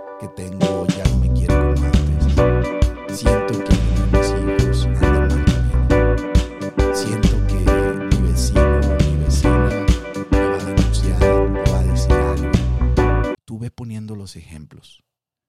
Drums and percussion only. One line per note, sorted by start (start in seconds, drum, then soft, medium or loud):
0.63 snare medium
0.89 snare medium
1.05 kick loud
1.05 closed hi-hat loud
1.50 kick loud
1.50 closed hi-hat medium
1.76 closed hi-hat soft
1.93 kick loud
1.93 snare loud
1.93 closed hi-hat medium
2.37 kick medium
2.37 closed hi-hat medium
2.64 closed hi-hat soft
2.82 kick loud
2.82 closed hi-hat medium
3.09 closed hi-hat soft
3.26 kick medium
3.26 closed hi-hat medium
3.53 closed hi-hat medium
3.71 kick loud
3.71 snare loud
3.71 closed hi-hat medium
3.96 closed hi-hat medium
4.15 kick loud
4.15 closed hi-hat medium
4.59 kick loud
4.59 closed hi-hat loud
5.03 kick loud
5.03 closed hi-hat medium
5.30 closed hi-hat soft
5.47 kick loud
5.47 snare loud
5.47 closed hi-hat medium
5.90 kick medium
5.90 closed hi-hat medium
6.18 closed hi-hat soft
6.35 kick loud
6.35 snare medium
6.35 closed hi-hat medium
6.61 closed hi-hat soft
6.79 kick medium
6.79 closed hi-hat medium
7.06 closed hi-hat medium
7.23 kick loud
7.23 snare loud
7.23 closed hi-hat medium
7.49 closed hi-hat medium
7.67 kick loud
7.67 closed hi-hat medium
8.12 kick loud
8.12 closed hi-hat loud
8.56 kick loud
8.56 closed hi-hat medium
8.82 closed hi-hat soft
8.99 kick loud
8.99 snare loud
8.99 closed hi-hat medium
9.43 kick medium
9.43 closed hi-hat medium
9.70 closed hi-hat soft
9.88 kick loud
9.88 snare medium
9.88 closed hi-hat medium
10.14 closed hi-hat soft
10.33 kick medium
10.33 closed hi-hat medium
10.60 closed hi-hat medium
10.77 kick loud
10.77 snare loud
10.77 closed hi-hat medium
11.03 closed hi-hat soft
11.21 kick loud
11.21 closed hi-hat medium
11.66 kick loud
11.66 closed hi-hat loud
12.10 kick loud
12.10 closed hi-hat medium
12.37 closed hi-hat soft
12.53 kick loud
12.53 snare loud
12.53 closed hi-hat medium
12.97 kick medium
12.97 closed hi-hat medium
13.24 closed hi-hat soft